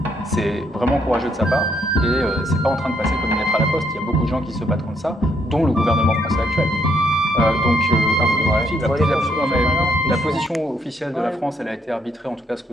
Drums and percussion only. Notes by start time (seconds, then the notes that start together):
0.06 taiko rim, taiko high, high woodblock
0.19 taiko high, high woodblock
0.32 taiko low-mid, taiko mid, taiko high, high woodblock
0.61 high woodblock
0.75 taiko high, high woodblock
0.87 taiko rim, taiko, taiko high, high woodblock
1.14 taiko rim, high woodblock
1.29 taiko high, high woodblock
1.41 taiko low-mid, taiko mid, taiko high, high woodblock
1.70 high woodblock
1.83 taiko high, high woodblock
1.96 taiko, taiko low-mid, taiko mid, taiko high, high woodblock
2.24 high woodblock
2.36 taiko low-mid, taiko mid, taiko high, high woodblock
2.50 taiko low-mid, taiko mid, taiko high, high woodblock
2.79 high woodblock
2.92 taiko high, high woodblock
3.04 taiko rim, taiko, taiko high, high woodblock
3.32 taiko rim, high woodblock
3.47 taiko high, high woodblock
3.59 taiko low-mid, taiko mid, taiko high, high woodblock
3.88 high woodblock
4.01 taiko high, high woodblock
4.13 taiko, taiko low-mid, taiko mid, taiko high, high woodblock
4.42 high woodblock
4.55 taiko low-mid, taiko mid, taiko high, high woodblock
4.68 taiko low-mid, taiko mid, taiko high, high woodblock
4.96 high woodblock
5.09 taiko high, high woodblock
5.22 taiko, taiko low-mid, taiko mid, taiko high, high woodblock
5.37 taiko low-mid, taiko mid
5.50 taiko low-mid, taiko mid, high woodblock
5.63 taiko low-mid, taiko mid, taiko high, high woodblock
5.77 taiko low-mid, taiko mid, taiko high, high woodblock
5.90 taiko low-mid, taiko mid
6.04 taiko low-mid, taiko mid, high woodblock
6.18 taiko high, high woodblock
6.30 taiko, taiko high, high woodblock
6.57 taiko low-mid, taiko mid, high woodblock
6.72 taiko high, high woodblock
6.84 taiko low-mid, taiko mid, taiko high, high woodblock
7.13 high woodblock
7.25 taiko high, high woodblock
7.38 taiko, taiko low-mid, taiko mid, taiko high, high woodblock
7.65 taiko low-mid, taiko mid, high woodblock
7.78 taiko high, high woodblock
7.92 taiko low-mid, taiko mid, taiko high, high woodblock
8.06 taiko low-mid, taiko mid
8.18 taiko low-mid, taiko mid, high woodblock
8.33 taiko high, high woodblock
8.45 taiko, taiko low-mid, taiko mid, taiko high, high woodblock
8.73 taiko low-mid, taiko mid, taiko high, high woodblock
8.86 taiko low-mid, taiko mid, taiko high, high woodblock
9.00 taiko low-mid, taiko mid, taiko high, high woodblock
9.29 high woodblock
9.42 taiko high, high woodblock
9.53 taiko, taiko low-mid, taiko mid, taiko high, high woodblock
9.67 taiko low-mid, taiko mid
9.80 taiko low-mid, taiko mid, high woodblock
9.94 taiko low-mid, taiko mid, taiko high, high woodblock
10.07 taiko low-mid, taiko mid, taiko high, high woodblock
10.37 high woodblock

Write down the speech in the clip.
c'est vraiment courageux de sa part et c'est pas en train de passer comme une lettre à la poste. Il y a beaucoup de gens qui se battent contre ça, dont le gouvernement français actuel. Euh, donc, euh, ah, bah, la, position officielle de la France, elle a été arbitrée, en tout cas ce que